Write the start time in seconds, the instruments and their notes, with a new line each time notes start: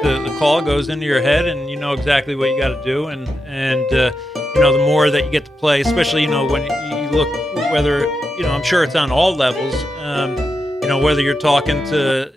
Already playing: steel-string acoustic guitar E4
0.04 steel-string acoustic guitar G3 G4, kick
0.27 steel-string acoustic guitar G4
0.68 steel-string acoustic guitar G3, kick
1.11 steel-string acoustic guitar C5
1.32 steel-string acoustic guitar C3 C5, kick
1.76 steel-string acoustic guitar G4
1.97 steel-string acoustic guitar G3, kick
2.41 steel-string acoustic guitar C5
2.62 steel-string acoustic guitar G3 D5, kick
3.26 steel-string acoustic guitar G3, kick
3.69 steel-string acoustic guitar C5
3.91 steel-string acoustic guitar C4 A#4, kick
4.35 steel-string acoustic guitar D5
4.55 steel-string acoustic guitar D#4 C5, kick
4.99 steel-string acoustic guitar G4
5.20 steel-string acoustic guitar G2, kick
5.84 steel-string acoustic guitar A#3 F5, kick
6.07 steel-string acoustic guitar D5
6.27 steel-string acoustic guitar A3 A#4
6.49 steel-string acoustic guitar G2 D5, kick
6.69 steel-string acoustic guitar F5
6.91 steel-string acoustic guitar D4 D5
7.13 steel-string acoustic guitar G3 A#4, kick
7.34 steel-string acoustic guitar D5
7.56 steel-string acoustic guitar D4 F5
7.78 steel-string acoustic guitar D3 D5, kick
8.00 steel-string acoustic guitar A#4
8.22 steel-string acoustic guitar D5
8.43 steel-string acoustic guitar B2 B4, kick
8.85 steel-string acoustic guitar C3
9.07 steel-string acoustic guitar D3 D5, kick
9.51 steel-string acoustic guitar A4 D5
9.73 steel-string acoustic guitar D4 B4, kick
10.15 steel-string acoustic guitar F#4 D5
10.36 steel-string acoustic guitar D3 E5, kick
10.82 steel-string acoustic guitar D5
11.02 steel-string acoustic guitar D4, kick
11.44 steel-string acoustic guitar A4
11.65 steel-string acoustic guitar C3 G3 E4 G4, kick
12.08 steel-string acoustic guitar G4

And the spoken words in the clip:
the, the call goes into your head, and you know exactly what you got to do. And and uh, you know, the more that you get to play, especially you know when you- look whether you know, I'm sure it's on all levels. Um, you know, whether you're talking to